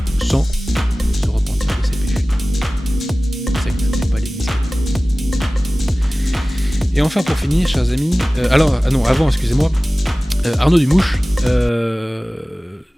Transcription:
Already playing: ambient pad G3 D4 G4
0.07 wobble bass F1, open hi-hat, ride
0.21 wobble bass A#1, cross-stick, closed hi-hat
0.30 wobble bass G1, ambient pad C4 A#4, kick, closed hi-hat, crash, ride, shekere
0.44 closed hi-hat, shekere
0.53 open hi-hat, ride
0.68 wobble bass A#1, closed hi-hat, shekere
0.77 kick, clap, closed hi-hat, ride, shekere
0.91 closed hi-hat, shekere
1.00 cross-stick, open hi-hat, ride
1.14 wobble bass G1, closed hi-hat, shekere
1.22 kick, closed hi-hat, ride, shekere
1.37 closed hi-hat, shekere
1.46 open hi-hat, ride
1.60 wobble bass G1, cross-stick, closed hi-hat, shekere
1.70 kick, clap, closed hi-hat, ride, shekere
1.84 cross-stick, shekere
1.93 open hi-hat, ride
2.07 wobble bass G1, closed hi-hat, shekere
2.16 kick, closed hi-hat, ride, shekere
2.30 clap, closed hi-hat, shekere
2.40 wobble bass G1, open hi-hat, ride
2.54 closed hi-hat, shekere
2.63 kick, clap, closed hi-hat, ride, shekere
2.77 wobble bass G1, closed hi-hat, shekere
2.86 open hi-hat, ride
3.00 closed hi-hat, shekere
3.09 kick, closed hi-hat, ride, shekere
3.23 closed hi-hat, shekere
3.33 open hi-hat, ride
3.47 wobble bass G1, cross-stick, closed hi-hat, shekere
3.56 kick, clap, closed hi-hat, ride, shekere
3.69 kick, closed hi-hat, shekere
3.79 open hi-hat, ride
3.93 wobble bass G1, cross-stick, closed hi-hat, shekere
4.02 wobble bass G1, kick, closed hi-hat, ride, shekere
4.17 closed hi-hat, shekere
4.26 open hi-hat, ride
4.40 wobble bass A#1, closed hi-hat, shekere
4.48 kick, clap, closed hi-hat, ride, shekere
4.63 closed hi-hat, shekere
4.72 cross-stick, open hi-hat, ride
4.86 wobble bass G1, closed hi-hat, shekere
4.95 kick, closed hi-hat, ride, shekere
5.09 closed hi-hat, shekere
5.18 open hi-hat, ride
5.32 wobble bass G1, cross-stick, closed hi-hat, shekere
5.42 kick, clap, closed hi-hat, ride, shekere
5.56 cross-stick, shekere
5.65 open hi-hat, ride
5.79 wobble bass G1, closed hi-hat, shekere
5.88 kick, closed hi-hat, ride, shekere
6.02 clap, closed hi-hat, shekere
6.12 wobble bass G1, open hi-hat, ride
6.26 closed hi-hat, shekere
6.35 kick, clap, closed hi-hat, ride, shekere
6.49 wobble bass G1, closed hi-hat, shekere
6.58 open hi-hat, ride
6.72 wobble bass G1, closed hi-hat, shekere
6.81 kick, closed hi-hat, ride, shekere
6.95 closed hi-hat, shekere
7.05 open hi-hat, ride
7.19 cross-stick, closed hi-hat, shekere
7.28 kick, clap, closed hi-hat, ride, shekere
7.42 kick, closed hi-hat, shekere
7.51 wobble bass F1, open hi-hat, ride
7.65 cross-stick, closed hi-hat, shekere
7.74 wobble bass G1, ambient pad D5, kick, closed hi-hat, ride, shekere
7.88 closed hi-hat, shekere
7.98 open hi-hat, ride
8.12 wobble bass A#1, closed hi-hat, shekere
8.20 kick, clap, closed hi-hat, ride, shekere
8.35 closed hi-hat, shekere
8.44 cross-stick, open hi-hat, ride
8.58 wobble bass G1, closed hi-hat, shekere
8.67 kick, closed hi-hat, ride, shekere
8.82 closed hi-hat, shekere
8.91 open hi-hat, ride
9.05 wobble bass G1, cross-stick, closed hi-hat, shekere
9.14 kick, clap, closed hi-hat, ride
9.28 cross-stick, shekere
9.37 open hi-hat, ride
9.51 wobble bass G1, closed hi-hat, shekere
9.60 kick, closed hi-hat, ride, shekere
9.74 clap, closed hi-hat, shekere
9.84 wobble bass G1, open hi-hat, ride
9.98 closed hi-hat, shekere
10.06 kick, clap, closed hi-hat, ride, shekere
10.21 wobble bass G1, closed hi-hat, shekere
10.30 open hi-hat, ride
10.44 closed hi-hat, shekere
10.53 kick, closed hi-hat, ride, shekere
10.68 closed hi-hat, shekere
10.77 open hi-hat, ride
10.90 wobble bass G1, cross-stick, closed hi-hat, shekere
11.00 kick, clap, closed hi-hat, ride, shekere
11.14 kick, closed hi-hat, shekere
11.23 open hi-hat, ride
11.37 wobble bass G1, cross-stick, closed hi-hat, shekere
11.46 wobble bass G1, kick, closed hi-hat, ride, shekere
11.61 closed hi-hat, shekere

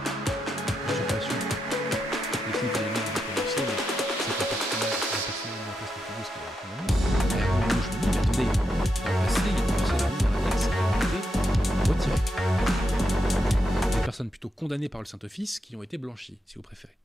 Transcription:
Already playing: supersaw synth C#2 C#3 G#3 E4, felt piano C#5, riser
0.06 snare, closed hi-hat
0.27 supersaw synth F#2 C#3 A3 G#4, felt piano C#5, kick, snare, closed hi-hat
0.47 snare
0.58 closed hi-hat
0.68 kick, snare, closed hi-hat
0.89 felt piano B4, snare
1.09 felt piano C#5, kick, snare, closed hi-hat
1.30 snare, closed hi-hat
1.41 closed hi-hat
1.51 kick, snare, closed hi-hat
1.71 felt piano B4, snare, closed hi-hat
1.92 supersaw synth D2 D3 E4, felt piano C#5, kick, snare, closed hi-hat
2.13 snare
2.23 closed hi-hat
2.33 kick, snare, closed hi-hat
2.54 felt piano B4, snare
2.75 felt piano C#5, kick, snare, closed hi-hat
2.96 snare, closed hi-hat
3.06 closed hi-hat
3.16 kick, snare, closed hi-hat
3.37 felt piano B4, snare, closed hi-hat
3.58 supersaw synth E2 B2 G#3 E4, felt piano C#5, kick, snare, closed hi-hat
3.68 snare
3.78 snare
3.89 snare, closed hi-hat
3.99 felt piano C#5, kick, snare, closed hi-hat
4.10 snare
4.20 snare
4.30 snare
4.40 felt piano C#5, kick, snare, closed hi-hat
4.51 snare
4.61 snare, closed hi-hat
4.72 snare, closed hi-hat
4.82 felt piano C#5, kick, snare, closed hi-hat
4.92 snare
5.02 snare, closed hi-hat
5.13 snare
5.23 supersaw synth C#2 C#3 G#3
6.47 high tom
6.58 high tom
6.79 mid tom
6.89 wobble bass F#1, supersaw synth F#3 F#4 A4 C#5, kick, closed hi-hat, crash, impact
7.20 wobble bass F#1, closed hi-hat
7.30 closed hi-hat
7.41 wobble bass F#2
7.62 wobble bass F#1
7.72 snare, clap, closed hi-hat
7.92 closed hi-hat
8.03 wobble bass F#1, closed hi-hat
8.13 closed hi-hat
8.24 kick
8.34 open hi-hat
8.54 kick, closed hi-hat
8.60 wobble bass F1
8.86 kick, closed hi-hat
8.96 closed hi-hat
9.06 wobble bass F#2
9.27 wobble bass F#1
9.37 snare, clap, closed hi-hat
9.58 closed hi-hat
9.68 wobble bass F#1, closed hi-hat
9.78 closed hi-hat
9.89 wobble bass C#2
9.99 open hi-hat
10.20 wobble bass F#1, kick, closed hi-hat
10.51 wobble bass F#1, closed hi-hat
10.61 closed hi-hat
10.72 wobble bass F#2
10.93 wobble bass F#1
11.03 snare, clap, closed hi-hat
11.23 closed hi-hat
11.34 wobble bass F#1, closed hi-hat
11.44 closed hi-hat
11.55 kick
11.65 open hi-hat
11.85 kick, closed hi-hat
12.17 kick, closed hi-hat
12.27 closed hi-hat
12.37 wobble bass F#2
12.58 wobble bass F#1
12.68 snare, clap, closed hi-hat
12.79 wobble bass F#1
12.89 closed hi-hat
12.99 wobble bass F#1, closed hi-hat
13.09 closed hi-hat
13.30 open hi-hat
13.41 wobble bass F#1
13.51 wobble bass F#1, supersaw synth F#5, kick, closed hi-hat
13.82 wobble bass F#1, closed hi-hat
13.92 closed hi-hat
14.03 wobble bass F#2

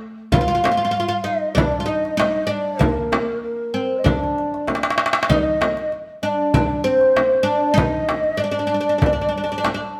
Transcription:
0.32 oud F4, ney F5, frame drum, darbuka dum
0.41 oud F4
0.48 oud F4
0.55 oud F4
0.64 oud F4, darbuka tek, frame drum
0.71 oud F4
0.77 oud F4
0.81 oud F4, darbuka ka
0.91 oud F4
0.97 oud F4, darbuka ka
1.08 oud F4
1.24 oud D#4, ney D#5
1.55 oud D4, ney D5, frame drum, darbuka dum
1.80 oud F4
1.86 oud D#4, ney D#5
2.05 darbuka ka
2.17 oud D#4, ney D#5, darbuka tek, frame drum
2.43 oud D4, ney D#5
2.50 ney D5
2.79 oud A#3, ney A#4, darbuka dum, frame drum
3.12 darbuka tek, frame drum
3.42 ney A#4
3.74 oud C4
3.98 ney D#5
4.04 oud D4, ney D5, frame drum, darbuka dum
4.23 darbuka ka
4.38 darbuka ka
4.54 darbuka ka
4.67 darbuka tek, frame drum
4.75 darbuka ka
4.83 darbuka tek
4.90 darbuka ka
4.98 darbuka tek
5.06 darbuka ka
5.13 darbuka tek
5.23 darbuka ka
5.29 oud D#4, ney D#5, frame drum, darbuka dum
5.36 ney D5
5.42 ney D#5
5.61 darbuka tek, frame drum
5.77 darbuka ka
5.92 darbuka ka
6.22 oud D4, ney D#5
6.26 ney D5
6.54 oud D4, ney D5, frame drum, darbuka dum
6.84 oud C4, ney C5
7.01 darbuka ka
7.16 darbuka tek, frame drum
7.43 oud D4, ney D5
7.74 oud D#4, ney D#5, darbuka dum, frame drum
8.09 darbuka tek, frame drum
8.23 darbuka ka
8.37 oud D4, ney D5, darbuka ka
8.44 oud D4
8.51 oud D4
8.59 oud D4
8.67 oud D4
8.74 oud D4
8.81 oud D4
8.89 oud D4
8.98 oud D4, darbuka dum, frame drum
9.06 oud D4
9.13 oud D4
9.21 oud D4
9.29 oud D4
9.38 oud D4
9.44 oud D4
9.49 oud D4, darbuka ka
9.58 oud D4
9.64 oud D4, darbuka tek, frame drum
9.74 oud D4

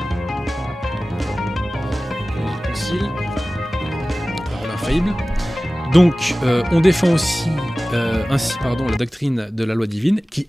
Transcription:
Already playing: clean electric guitar G#3 C5
0.01 floor tom, mid tom
0.09 picked electric bass F2, clean electric guitar C#3, kick, floor tom
0.29 picked electric bass C#2, clean electric guitar G#4, floor tom
0.37 floor tom
0.47 clean electric guitar G#3 C#5, kick, snare
0.57 picked electric bass C2
0.64 clean electric guitar F4, floor tom
0.82 clean electric guitar A#4 C5, kick, floor tom
0.92 picked electric bass G#1, floor tom
1.01 clean electric guitar G#2 G#4, floor tom
1.10 picked electric bass F2, floor tom
1.20 clean electric guitar F4, kick, snare
1.28 picked electric bass G#1
1.37 picked electric bass G#1, clean electric guitar G#2 A#4, mid tom
1.47 floor tom, mid tom
1.56 clean electric guitar C5, kick, floor tom
1.73 picked electric bass C2, clean electric guitar G#3 C#5, floor tom
1.83 floor tom
1.92 clean electric guitar D#4, kick, snare
2.01 clean electric guitar F#4
2.11 clean electric guitar C5, floor tom, mid tom
2.19 picked electric bass G#1
2.28 clean electric guitar D#3 G#4, kick, floor tom
2.37 picked electric bass D#2, floor tom
2.47 clean electric guitar F#4, floor tom
2.55 floor tom
2.64 clean electric guitar C5 C#5, kick
2.74 picked electric bass G#1, floor tom
2.81 clean electric guitar G#2 C5, mid tom
2.92 floor tom, mid tom
3.00 picked electric bass C2, kick, floor tom
3.17 picked electric bass G#1, clean electric guitar G#3 G#4, floor tom
3.27 floor tom
3.37 clean electric guitar F#4 D#5, kick, snare
3.45 picked electric bass F#1
3.55 clean electric guitar C5, floor tom
3.73 clean electric guitar D#3 C5, kick, floor tom
3.81 picked electric bass D#2, floor tom
3.92 clean electric guitar D#4 G#4, floor tom
4.00 picked electric bass C2, clean electric guitar F#4, floor tom
4.10 clean electric guitar C5, kick, snare
4.17 picked electric bass A1
4.27 clean electric guitar G#2 A#4, mid tom
4.38 floor tom, mid tom
4.46 picked electric bass A#1, clean electric guitar A#2, kick, floor tom, crash
4.64 clean electric guitar G#4 C#5
4.73 floor tom
4.81 picked electric bass A#1, clean electric guitar C#4 D#5, snare
5.00 clean electric guitar A#3 G#4 C5, floor tom
5.09 picked electric bass G#1, mid tom
5.19 clean electric guitar D#4 C#5, kick, floor tom, mid tom
5.36 picked electric bass A#1, clean electric guitar G#4
5.47 floor tom
5.55 clean electric guitar F3 D#4 C5
5.64 picked electric bass D#2, floor tom
5.75 clean electric guitar C#4
5.92 picked electric bass A#1, clean electric guitar A#2 G#4, kick, floor tom
6.11 clean electric guitar G#4
6.21 floor tom
6.28 picked electric bass A#1, clean electric guitar C#4, snare
6.47 clean electric guitar A#3 F4 G#4, floor tom
6.56 picked electric bass G#1, mid tom
6.64 clean electric guitar D#4 A#4, kick, floor tom, mid tom
6.85 picked electric bass A#1, clean electric guitar G#4, kick
6.94 floor tom
7.03 clean electric guitar F3 D#4 D#5, snare
7.12 picked electric bass D#2, floor tom
7.22 picked electric bass A#1, clean electric guitar A#2 A#4, kick, mid tom
7.40 clean electric guitar A#4, floor tom
7.58 clean electric guitar C5
7.68 floor tom
7.76 picked electric bass A#1, clean electric guitar F#3 G#4 C#5, snare
7.95 clean electric guitar F4 C5, floor tom
8.05 picked electric bass F1, mid tom
8.13 clean electric guitar G#4 C#5, kick, floor tom, mid tom
8.23 clean electric guitar A#4
8.32 picked electric bass A#1, clean electric guitar A#2 F4
8.42 floor tom
8.50 clean electric guitar C4 C5
8.60 picked electric bass C2, floor tom
8.69 clean electric guitar A#2
8.88 picked electric bass A#1, clean electric guitar G#4, kick, floor tom

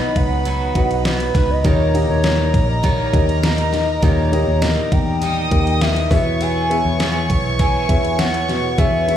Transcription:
Already playing: steel-string acoustic guitar F#3 B3 D#4 F#4, upright piano B3 D#4 F#4 C#5 D#5, violin section B4 B5, soft synth lead D#5
0.16 fingered electric bass C#2, soft synth lead F#5, kick, ride
0.45 steel-string acoustic guitar B2 F#3 B3 D#4 F#4, ride
0.75 fingered electric bass B1, upright piano B3 D#4 F#4 D#5, kick, ride
0.91 ride
1.05 steel-string acoustic guitar F#3 B3 D#4 F#4, soft synth lead B4, snare, ride
1.20 ride
1.34 fingered electric bass C#2, steel-string acoustic guitar B3 D#4 F#4, kick, snare, ride
1.51 soft synth lead D#5
1.64 fingered electric bass D#2, upright piano A#2 A#3 D#4 G4 D#5, steel-string acoustic guitar D#3 G3 A#3 D#4 G4, violin section A#4 A#5, soft synth lead C#5, kick, ride
1.94 upright piano A#3 D#4 G4 D#5, steel-string acoustic guitar A#3 D#4 G4, ride
2.09 fingered electric bass D#2, soft synth lead C#5
2.23 steel-string acoustic guitar G3 A#3 D#4 G4, snare, ride
2.54 fingered electric bass A#1, kick, ride
2.69 soft synth lead D#5
2.83 steel-string acoustic guitar D#3 G3 A#3 D#4 G4, soft synth lead C#5, kick, ride
3.13 fingered electric bass D#2, upright piano A#3 D#4 G4 D#5, kick, ride
3.29 ride
3.43 steel-string acoustic guitar G3 A#3 D#4 G4, soft synth lead D#5, snare, ride
3.58 ride
3.72 steel-string acoustic guitar A#3 D#4 G4, snare, ride
4.02 fingered electric bass D#2, upright piano A#2 A#3 D#4 G4 D#5, steel-string acoustic guitar D#3 G3 A#3 D#4 G4, soft synth lead C#5, kick, ride
4.32 upright piano A#3 D#4 G4 D#5, steel-string acoustic guitar A#3 D#4 G4, ride
4.47 fingered electric bass D#2
4.62 steel-string acoustic guitar G3 A#3 D#4 G4, soft synth lead D#5, snare, ride
4.92 fingered electric bass E2, soft synth lead G5, kick, ride
5.22 steel-string acoustic guitar D#3 G3 A#3 D#4 G4, violin section D#5 D#6, ride
5.51 fingered electric bass D#2, upright piano A#3 D#4 G4 A#4, kick, ride
5.67 ride
5.81 steel-string acoustic guitar G3 A#3 D#4 G4, soft synth lead E5, snare, ride
5.96 ride
6.10 fingered electric bass E2, upright piano B2 B3 E4 G#4 E5, steel-string acoustic guitar B3 E4 G#4, violin section C#5 C#6, kick, snare, open hi-hat, ride
6.41 steel-string acoustic guitar E3 B3 E4 G#4, soft synth lead G#5, ride
6.70 upright piano B3 E4 G#4 E5, steel-string acoustic guitar B3 E4 G#4, ride
6.85 fingered electric bass E2
7.00 steel-string acoustic guitar E3 B3 E4 G#4, snare, ride
7.30 fingered electric bass B1, kick, ride
7.59 steel-string acoustic guitar E3 B3 E4 G#4, soft synth lead G#5, kick, ride
7.88 fingered electric bass E2, upright piano B3 E4 G#4 E5, kick, ride
8.05 ride
8.19 steel-string acoustic guitar E3 B3 E4 G#4, soft synth lead F#5, snare, ride
8.34 ride
8.48 upright piano B2, snare, ride
8.78 fingered electric bass E2, steel-string acoustic guitar E3 B3 E4 G#4, upright piano B3 E4 G#4 E5, soft synth lead E5, kick, ride
9.07 upright piano B3 E4 G#4 E5, steel-string acoustic guitar B3 E4 G#4, ride

